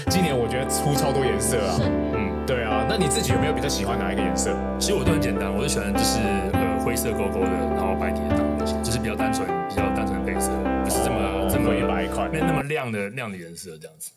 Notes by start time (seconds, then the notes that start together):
0.05 D2 D3 C4 E4 G4, frame drum
0.66 G4, frame drum
0.95 C4
1.25 G4
1.55 frame drum
1.83 D4, frame drum
2.13 A4
2.71 C4
3.00 G4
3.30 C2 C3 G3 C4 D4 E4 B4, frame drum
3.88 G4, frame drum
4.18 C4
4.47 G4
4.78 frame drum
5.06 D4, frame drum
5.35 A4
5.95 C4
6.24 G4
6.52 D2 D3 C4 G4, frame drum
7.12 G4, frame drum
7.42 C4
7.71 G4
8.01 frame drum
8.30 D4, frame drum
8.59 A4
9.19 C4
9.48 G4
9.76 C2 C3 G3 C4 D4 B4, frame drum
10.07 frame drum
10.36 G4
10.65 C4, frame drum
10.94 G4, frame drum
11.24 frame drum
11.53 D4, frame drum
11.82 A4, frame drum
12.11 frame drum
12.41 C4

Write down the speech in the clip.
今年我觉得出超多颜色啊，嗯，对啊。那你自己有没有比较喜欢哪一个颜色？其实我都很简单，我就喜欢就是呃灰色勾勾的，然后白底的蛋壳鞋，就是比较单纯比较单纯的配色，不是这么、哦这么灰白款没那么亮的亮的颜色这样子。